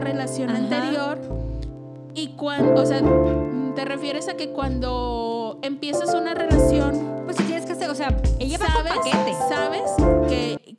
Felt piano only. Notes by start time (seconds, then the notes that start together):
Already playing: C3 A3 D4 E4 C5
2.58 C3 A3 D4 E4
2.63 C5
3.01 D3 A3 E4 F4
3.06 C5
5.93 F4 D5
6.08 A4 F5
6.36 G4 E5
6.49 C3 A3 D4 E4
6.54 C5
8.96 E5 C6
9.12 C5 A5
9.40 B4 G5
9.56 G4 E5
9.84 D5
9.98 D3 A3 E4 F4
10.02 C5